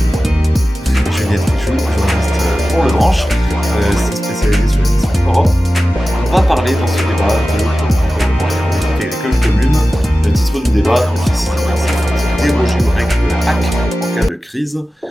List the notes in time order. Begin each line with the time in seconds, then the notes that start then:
Already playing: A#1 D#3 A#3 C4 G4
0.01 cross-stick
0.04 cross-stick
0.14 D#2 A#4, kick, cross-stick, closed hi-hat, tambourine
0.21 D#2 C4 D#4 A#4, kick, cross-stick, closed hi-hat, tambourine
0.25 G4
0.44 closed hi-hat
0.55 C4 D#4 G4 A#4, kick, tambourine
0.75 closed hi-hat, tambourine
0.86 C2, closed hi-hat, tambourine
0.96 clap
1.06 F2 C4 D#4 G4 A4, closed hi-hat
1.17 tambourine
1.37 tambourine
1.47 A#1 F3 D4 F4 G4 A#4, kick, closed hi-hat, tambourine
1.67 D2 C5, closed hi-hat
1.77 D4 F4 G4 A#4 C5, tambourine
1.98 closed hi-hat, tambourine
2.09 clap, closed hi-hat, tambourine
2.28 C#2, closed hi-hat
2.39 tambourine
2.59 D2 D5, closed hi-hat, tambourine
2.70 D2 D5, closed hi-hat, tambourine
2.89 closed hi-hat
3.00 D4 F4 G4 A#4, kick, tambourine
3.20 D5, tambourine
3.31 A#1 D4 F4 G4 A#4 D5, clap, closed hi-hat, tambourine
3.51 D2, closed hi-hat
3.63 tambourine
3.82 tambourine
3.92 A#1 D4 F4 G4 A#4, closed hi-hat, tambourine
4.12 C5, closed hi-hat
4.23 D4 F4 G4 A#4 C5, tambourine
4.42 G1 A#4, clap, closed hi-hat, tambourine
4.53 clap, closed hi-hat, tambourine
4.73 closed hi-hat
4.84 cross-stick, tambourine
5.03 D2, kick, closed hi-hat, tambourine
5.14 F2 D4 F4 G4 A#4, kick, closed hi-hat, tambourine
5.34 closed hi-hat
5.45 F2 D4 F4 G4 A#4, kick, tambourine
5.65 closed hi-hat, tambourine
5.76 clap, closed hi-hat, tambourine
5.96 A#1
6.06 D4 F4 G4 A#4, tambourine
6.26 cross-stick, tambourine
6.33 C2 D#4 G4, kick, cross-stick
6.37 D#3 A#3 C4 A#4, cross-stick, closed hi-hat, tambourine
6.43 cross-stick
6.47 cross-stick
6.56 F2 C5, closed hi-hat
6.67 C4 D#4 G4 A#4 C5, tambourine
6.87 closed hi-hat, tambourine
6.98 clap, closed hi-hat, tambourine
7.18 closed hi-hat
7.29 tambourine
7.48 D#2 D#5, closed hi-hat, tambourine
7.59 D#2 D#5, closed hi-hat, tambourine
7.79 closed hi-hat
7.90 C4 D#4 G4 A#4, kick, tambourine
8.09 D#5, tambourine
8.20 C2 C4 D#4 G4 A#4 D#5, clap, closed hi-hat, tambourine
8.40 F2, closed hi-hat
8.50 tambourine
8.71 D#5, tambourine
8.81 C2 C4 D#4 G4 A#4 D#5 A5, closed hi-hat, tambourine
9.01 C5, closed hi-hat
9.12 C4 D#4 G4 A#4 C5, tambourine
9.32 A#1, clap, tambourine
9.43 clap, closed hi-hat, tambourine
9.62 closed hi-hat
9.73 cross-stick, tambourine
9.93 D#2 A#4, kick, closed hi-hat, tambourine
10.04 D#2 C4 D#4 G4 A#4, kick, closed hi-hat, tambourine
10.24 closed hi-hat
10.35 C4 D#4 G4 A#4, kick, tambourine
10.54 closed hi-hat, tambourine
10.65 C2, closed hi-hat, tambourine
10.85 F2 C4 D#4 G4 A4, closed hi-hat
10.96 tambourine
11.16 cross-stick, tambourine
11.27 A#1 F3 A#3 D4 F4 G4 A#4, kick, closed hi-hat, tambourine
11.46 D2 C5, closed hi-hat
11.57 D4 F4 G4 A#4 C5, tambourine
11.76 closed hi-hat, tambourine
11.88 clap, closed hi-hat, tambourine
11.93 closed hi-hat
11.98 closed hi-hat
12.03 closed hi-hat
12.08 closed hi-hat
12.19 tambourine
12.38 D2 D5, closed hi-hat, tambourine
12.49 D2 D5, closed hi-hat, tambourine
12.69 closed hi-hat
12.80 D4 F4 G4 A#4, kick, tambourine
12.99 D5, tambourine
13.10 A#1 D4 F4 G4 A#4 D5, clap, closed hi-hat, tambourine
13.30 D2, closed hi-hat
13.41 tambourine
13.61 tambourine
13.71 A#1 D4 F4 G4 A#4, closed hi-hat, tambourine
13.91 C5, closed hi-hat
14.02 D4 F4 G4 A#4 C5, tambourine
14.22 G1 A#4, clap, closed hi-hat, tambourine